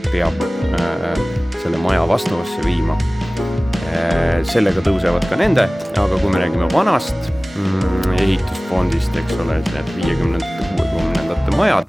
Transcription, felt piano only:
X:1
M:4/4
L:1/8
Q:"Swing 16ths" 1/4=81
K:Ebm
V:1 name="Felt piano"
z [CD=GB]2 [CE_Gc]4- [CEGc] | z [B,DFA]2 [=E,=C=GA]4- [E,CGA] | z [CD=GB]2 z2 [CE_GB] z2 | z [B,DFA]2 [=E,=C=GA]4- [E,CGA] |]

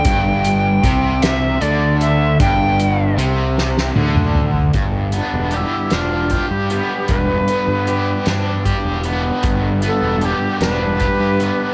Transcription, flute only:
X:1
M:6/8
L:1/16
Q:3/8=51
K:G
V:1 name="Flute"
g6 e2 d2 e2 | g4 z8 | z2 D2 E2 =F3 G G2 | B8 z4 |
z2 A2 G2 B6 |]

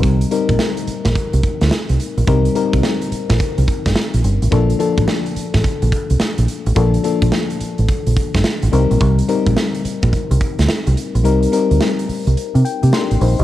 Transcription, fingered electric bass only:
X:1
M:4/4
L:1/16
Q:"Swing 16ths" 1/4=107
K:Cdor
V:1 name="Fingered electric bass" clef=bass
C,,2 z B,,, z3 B,,, z C,, z D,, z C,, z B,,, | C,,2 z C,, z3 B,,, z C,, z G,,, z B,,, G,,, A,,, | B,,,2 z A,,, z3 A,,, z B,,, z C,, z B,,, z A,,, | B,,,2 z B,,, z3 A,,, z B,,, z G,,, z A,,, C,, B,,, |
C,,2 z B,,, z3 B,,, z C,, z D,, z C,, z B,,, | C,,2 z D,, z3 C,, z C, z C, z A,,, B,,, C,, |]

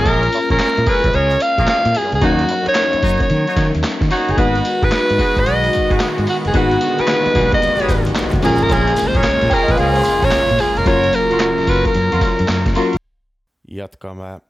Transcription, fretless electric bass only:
X:1
M:4/4
L:1/16
Q:"Swing 16ths" 1/4=111
K:G#dor
V:1 name="Fretless electric bass" clef=bass
A,,,2 z A,,, z A,, z A,,, C,,2 z A,,, z A,, z C,, | D,,2 z4 F,, z D, z D, D,, z D, z F,,, | G,,,2 z G,,, z G,, z G,,, B,,,2 z G,,, z G,, z F,,, | G,,,2 z4 B,,, z3 G,,,2 z F,,, A,,, G,,, |
A,,,2 z A,,, z A,, z A,,, C,,2 z A,,, z A,, z E,,, | F,,,2 z4 F,,, z F,, E,, z F,, F,, F,,, z2 |]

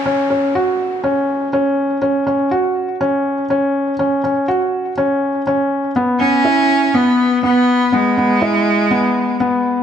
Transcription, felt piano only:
X:1
M:4/4
L:1/8
Q:1/4=122
K:Emix
V:1 name="Felt piano"
C C F2 C2 C2 | C C F2 C2 C2 | C C F2 C2 C2 | B, B, E2 B,2 B,2 |
B, B, E2 B,2 B,2 |]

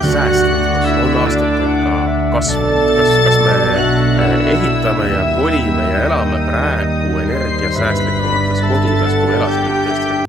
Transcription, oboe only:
X:1
M:3/4
L:1/8
Q:1/4=70
K:G
V:1 name="Oboe"
F2 E D2 z | A3 F E2 | E2 _E3 c | B2 A z G2 |]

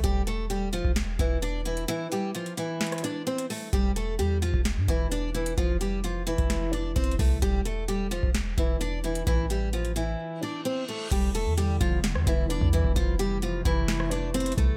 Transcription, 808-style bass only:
X:1
M:4/4
L:1/16
Q:1/4=130
K:Ephr
V:1 name="808-style bass" clef=bass
E,,,6- E,,, E,,,3 E,,,6 | z16 | E,,,4 E,,3 E,,,2 G,, E,,,6 | F,,,6- F,,, F,,,4- F,,, F,,,2 C,,2 |
E,,,6- E,,, E,,,3 E,,,6 | A,,,8 z8 | E,,,3 E,,3 E,,,3 E,, E,,,3 E,,2 E,,, | F,,,6 F,,,8 C,,2 |]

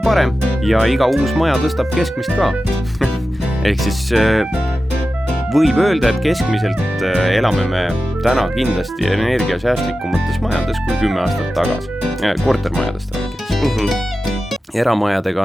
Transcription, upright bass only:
X:1
M:3/4
L:1/8
Q:"Swing" 1/4=160
K:G
V:1 name="Upright bass" clef=bass
C,,6 | D,,6 | G,,,2 A,,,2 B,,,2 | [K:Gmix] C,,6 |
C,,6 | D,,2 B,,,2 A,,,2 | G,,,2 A,,,2 G,,,2 | F,,,6 |
G,,,6 | F,,,6 | G,,,6 | [K:G] G,,,6 |
G,,,6 |]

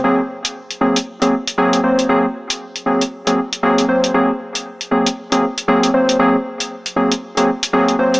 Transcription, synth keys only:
X:1
M:4/4
L:1/16
Q:"Swing 16ths" 1/4=117
K:Abmix
V:1 name="Synth keys"
[G,B,CA] z4 z [G,B,CA] z2 [G,B,CA] z2 [G,B,CA]2 [G,B,Cc]2 | [G,B,CA] z4 z [G,B,CA] z2 [G,B,CA] z2 [G,B,CA]2 [G,B,Cc]2 | [G,B,CA] z4 z [G,B,CA] z2 [G,B,CA] z2 [G,B,CA]2 [G,B,Cc]2 | [G,B,CA] z4 z [G,B,CA] z2 [G,B,CA] z2 [G,B,CA]2 [G,B,Cc]2 |]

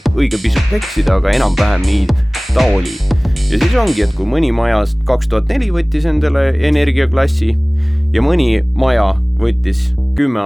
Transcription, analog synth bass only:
X:1
M:4/4
L:1/16
Q:"Swing 16ths" 1/4=118
K:C
V:1 name="Analog synth bass" clef=bass
B,,, z2 B,,, ^F,,, z2 F,,,4- F,,, z2 C,, z | C,, z2 C,, G,,, z2 G,,,4- G,,, z3 _B,,, | A,,,16 | D,,16 |
B,,,12- B,,,2 C,,2 |]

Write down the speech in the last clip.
õige pisut eksida, aga enam-vähem nii ta oli ja siis ongi, et kui mõni maja kaks tuhat neli võttis endale energiaklassi ja mõni maja võttis kümme